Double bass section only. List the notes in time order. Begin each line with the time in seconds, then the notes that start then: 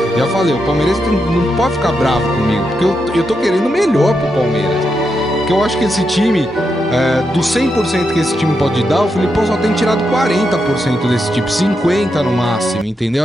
Already playing: A#1
0.52 C2
1.39 D2
3.93 D2
6.54 E2
8.31 G2
9.14 F2
10.99 G#2
11.92 F#2